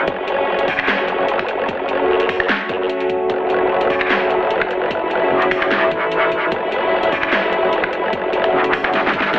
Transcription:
0.00 9.39 F#3 medium
0.00 9.39 A3 medium
0.00 3.28 C#4 medium
0.08 0.26 F#1 medium
0.08 kick loud
0.08 closed hi-hat medium
0.28 0.46 F#1 loud
0.28 closed hi-hat medium
0.48 0.67 F#1 loud
0.59 closed hi-hat medium
0.68 0.87 F#2 loud
0.68 kick loud
0.68 open hi-hat medium
0.79 finger snap medium
0.88 1.67 F#1 loud
0.88 snare loud
0.88 clap medium
0.88 closed hi-hat medium
1.08 closed hi-hat medium
1.19 1.24 A3 medium
1.19 1.24 C#4 medium
1.19 1.24 F#4 loud
1.28 closed hi-hat medium
1.39 finger snap medium
1.39 kick medium
1.48 closed hi-hat medium
1.69 1.87 F#1 loud
1.69 kick loud
1.69 closed hi-hat medium
1.89 2.07 F#1 loud
1.89 closed hi-hat medium
2.00 2.37 A3 medium
2.00 2.37 C#4 medium
2.00 2.37 F#4 medium
2.09 2.48 F#2 loud
2.20 closed hi-hat medium
2.29 finger snap medium
2.29 kick loud
2.29 open hi-hat medium
2.40 finger snap medium
2.49 snare loud
2.49 clap medium
2.49 closed hi-hat medium
2.69 2.88 F#2 loud
2.69 4.39 A3 medium
2.69 4.39 C#4 medium
2.69 4.39 F#4 loud
2.69 kick loud
2.69 closed hi-hat soft
2.90 closed hi-hat medium
3.00 closed hi-hat soft
3.10 kick medium
3.10 closed hi-hat medium
3.30 3.48 F#1 loud
3.30 9.39 E4 medium
3.30 kick loud
3.30 closed hi-hat medium
3.50 3.69 F#1 loud
3.50 closed hi-hat medium
3.70 3.89 F#1 loud
3.81 closed hi-hat medium
3.90 4.09 F#2 loud
3.90 kick loud
3.90 open hi-hat medium
4.01 finger snap medium
4.10 4.89 F#1 loud
4.10 snare loud
4.10 clap medium
4.10 closed hi-hat medium
4.30 closed hi-hat medium
4.41 4.46 A3 medium
4.41 4.46 C#4 medium
4.41 4.46 F#4 loud
4.51 closed hi-hat medium
4.61 finger snap medium
4.61 kick medium
4.71 closed hi-hat medium
4.91 5.09 F#1 medium
4.91 kick loud
4.91 closed hi-hat medium
5.11 5.30 F#1 medium
5.11 closed hi-hat medium
5.22 5.60 A3 medium
5.22 5.60 C#4 medium
5.22 5.60 F#4 medium
5.31 5.90 F#1 loud
5.42 closed hi-hat medium
5.51 finger snap medium
5.51 kick loud
5.51 open hi-hat medium
5.62 5.69 A3 medium
5.62 5.69 C#4 medium
5.62 5.69 F#4 loud
5.62 finger snap medium
5.71 snare loud
5.71 clap medium
5.71 closed hi-hat medium
5.91 6.50 A1 loud
5.91 kick loud
5.91 closed hi-hat medium
6.12 closed hi-hat medium
6.32 kick medium
6.32 closed hi-hat medium
6.52 6.71 F#1 loud
6.52 kick loud
6.52 closed hi-hat medium
6.72 6.91 F#1 loud
6.72 closed hi-hat medium
6.92 7.11 F#1 loud
7.03 closed hi-hat medium
7.12 7.31 F#2 loud
7.12 kick loud
7.12 open hi-hat loud
7.23 finger snap medium
7.32 8.12 F#1 loud
7.32 snare loud
7.32 clap medium
7.32 closed hi-hat medium
7.53 closed hi-hat medium
7.63 7.68 A3 medium
7.63 7.68 C#4 medium
7.63 7.68 F#4 loud
7.73 closed hi-hat medium
7.84 finger snap medium
7.84 kick medium
7.93 closed hi-hat medium
8.13 8.32 F#1 loud
8.13 kick loud
8.13 closed hi-hat medium
8.33 8.52 F#1 medium
8.33 closed hi-hat medium
8.44 8.82 A3 medium
8.44 8.82 C#4 medium
8.44 8.82 F#4 medium
8.44 finger snap medium
8.44 closed hi-hat soft
8.53 8.92 F#1 loud
8.64 closed hi-hat medium
8.73 finger snap medium
8.73 kick loud
8.73 open hi-hat loud
8.84 8.92 A3 medium
8.84 8.92 C#4 medium
8.84 8.92 F#4 loud
8.84 finger snap medium
8.93 9.12 F#1 medium
8.93 snare medium
8.93 closed hi-hat medium
9.07 snare medium
9.14 9.39 G#1 loud
9.14 kick loud
9.14 closed hi-hat medium
9.20 snare medium
9.34 snare medium
9.34 closed hi-hat medium

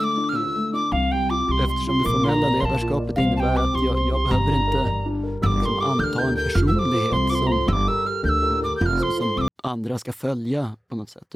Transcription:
0.00 0.89 D3 medium
0.00 0.17 A3 medium
0.00 0.31 D6 loud
0.17 0.35 D4 medium
0.29 0.37 F6 medium
0.35 0.55 F4 medium
0.35 0.73 E6 loud
0.55 0.73 A3 medium
0.73 0.91 D4 medium
0.73 0.94 D6 medium
0.92 1.40 C2 medium
0.92 2.02 C3 medium
0.92 1.13 F5 loud
1.12 1.30 G3 medium
1.12 1.31 G5 medium
1.29 1.48 F4 medium
1.29 1.48 D6 loud
1.48 1.97 C2 medium
1.48 1.68 G4 medium
1.48 1.68 C6 loud
1.48 1.52 D6 loud
1.68 1.86 G3 medium
1.68 1.86 C6 medium
1.87 2.05 F4 medium
1.87 2.07 C6 loud
2.04 2.54 A#1 loud
2.04 3.14 A#3 medium
2.04 2.25 D6 loud
2.24 2.43 F4 medium
2.24 2.30 C6 loud
2.29 2.62 A#5 loud
2.44 2.61 D5 medium
2.60 3.10 A#1 medium
2.60 2.81 F5 medium
2.60 2.66 C6 medium
2.65 2.91 A5 medium
2.81 2.99 F4 medium
2.99 3.17 D5 medium
3.16 3.66 C2 loud
3.16 4.27 C4 medium
3.16 3.36 F5 loud
3.37 3.55 G4 medium
3.37 3.58 G5 loud
3.37 3.41 A5 loud
3.55 3.73 C5 medium
3.55 3.76 D6 medium
3.74 4.22 C2 medium
3.74 3.93 G4 medium
3.74 3.94 C6 loud
3.93 4.11 C5 medium
3.93 4.12 C6 medium
4.12 4.30 G4 medium
4.12 4.33 C6 medium
4.30 4.79 G1 loud
4.30 5.40 G3 medium
4.30 5.07 A#5 medium
4.49 4.67 D4 medium
4.67 4.86 A#4 medium
4.86 5.35 G1 medium
4.86 5.06 D5 medium
5.06 5.24 D4 medium
5.23 5.42 A#4 medium
5.42 5.60 G1 loud
5.42 5.79 G3 medium
5.42 5.47 E6 medium
5.46 5.62 D6 loud
5.62 5.78 G4 medium
5.62 5.78 A4 medium
5.62 5.79 A#4 medium
5.62 5.82 C6 loud
5.62 5.66 D6 loud
5.79 6.11 G4 medium
5.79 6.11 A4 medium
5.79 6.11 A#4 medium
5.79 6.01 D6 loud
5.98 6.47 D2 medium
5.98 6.36 D3 medium
5.98 6.05 G6 loud
6.04 6.20 F6 loud
6.19 6.35 G4 medium
6.19 6.36 A4 medium
6.19 6.36 A#4 medium
6.19 6.36 G6 loud
6.37 6.52 G4 soft
6.37 6.52 A4 soft
6.37 6.52 A#4 medium
6.37 6.54 G6 loud
6.55 6.73 F1 loud
6.55 6.92 F3 medium
6.55 6.61 F6 loud
6.67 6.74 E6 medium
6.74 6.92 F4 medium
6.74 6.92 A4 medium
6.74 6.93 C5 medium
6.74 6.80 E6 loud
6.79 7.14 D6 loud
6.93 7.24 F4 medium
6.93 7.24 A4 soft
6.93 7.24 C5 medium
7.11 7.60 C2 loud
7.11 7.48 C3 medium
7.11 7.31 C6 loud
7.30 7.47 F4 medium
7.30 7.48 A4 soft
7.30 7.48 C5 medium
7.30 7.36 D6 loud
7.35 7.48 C6 loud
7.47 7.64 F4 medium
7.47 7.64 A4 soft
7.47 7.64 C5 medium
7.47 7.53 A#5 loud
7.52 7.70 C6 loud
7.66 7.85 G1 loud
7.66 8.04 G3 medium
7.66 7.74 E6 loud
7.73 7.90 D6 loud
7.87 8.03 G4 medium
7.87 8.04 A4 soft
7.87 8.04 A#4 medium
7.87 8.08 E6 loud
8.05 8.36 G4 medium
8.05 8.36 A4 soft
8.05 8.36 A#4 medium
8.05 8.24 F6 loud
8.23 8.72 D2 loud
8.23 8.60 D3 medium
8.23 8.30 G6 loud
8.29 8.60 E6 loud
8.41 8.58 G4 medium
8.41 8.59 A4 medium
8.41 8.60 A#4 medium
8.60 8.75 G4 medium
8.60 8.76 A4 soft
8.60 8.76 A#4 medium
8.60 8.76 D6 medium
8.77 8.98 F1 loud
8.77 9.17 F3 medium
8.77 8.82 G6 medium
8.82 9.04 F6 loud
8.82 8.87 G6 loud
8.98 9.15 F4 medium
8.98 9.16 A4 medium
8.98 9.16 C5 medium
9.03 9.19 C6 loud
9.17 9.48 F4 medium
9.17 9.48 A4 medium
9.17 9.48 C5 medium
9.17 9.39 C6 medium
9.35 9.48 C2 medium
9.35 9.48 C3 medium
9.35 9.42 E6 medium
9.41 9.48 D6 loud

